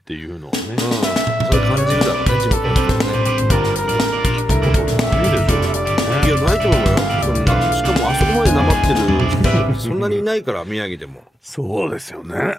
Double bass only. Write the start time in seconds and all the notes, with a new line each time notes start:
1.52 A1
1.90 B1
2.26 A1
2.64 B1
2.89 A1
3.14 A1
3.25 A1
3.39 G#1
3.50 G1
3.88 A1
4.25 A#1
4.49 C2
4.63 D2
4.88 A#1
5.12 C2
5.24 G1
5.37 F#1
5.48 F1
5.87 G1
6.23 F1
6.61 A1
6.86 G1
7.10 G1
7.22 C#2
7.35 C2
7.47 B1
7.84 C2
8.21 D2
8.45 E2
8.59 F2
8.84 D2
9.08 E2
9.19 B1
9.33 A#1
9.44 A1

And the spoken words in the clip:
っていうのはね、うん。それ感じるだろうね地元の人はね。まあ普段聞くことないでしょうからね。いやないと思うよそんなん。しかもあそこまでなまってる人ってそんなにいないから 宮城でも。そうですよね。